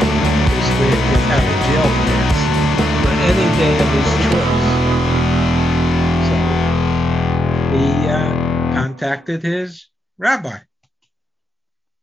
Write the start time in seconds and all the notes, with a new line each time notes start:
Already playing: F#3 D4
0.00 D2 D3 F#3 A3 D4, snare, closed hi-hat
0.23 D2 F#3 A3 D4, closed hi-hat
0.45 B1 B2 F#3 B3 D#4, kick, closed hi-hat
0.71 closed hi-hat
0.91 B1 B2 F#3 B3 D#4, snare, closed hi-hat
1.14 B1 B3, kick, closed hi-hat
1.36 F#2 B2 F#3 B3 D#4, kick, closed hi-hat
1.59 B1 F#3 B3 D#4, closed hi-hat
1.83 B1 B2 F#3 B3 D#4, snare, closed hi-hat
2.06 B1 F#3 B3 D#4, closed hi-hat
2.29 D2 D3 F#3 A3 D4, kick, closed hi-hat
2.54 closed hi-hat
2.77 D2 D3 F#3 A3 D4, snare, closed hi-hat
3.03 D2 A3, kick, closed hi-hat
3.27 A2 D3 F#3 A3 D4, kick, closed hi-hat
3.53 D2 F#3 A3 D4, closed hi-hat
3.79 D2 D3 F#3 A3 D4, snare, closed hi-hat
4.04 D2 F#3 A3 D4, snare
4.20 snare
4.31 E1 E2 B2 E3 G#3 B3, snare, ride bell
4.35 E4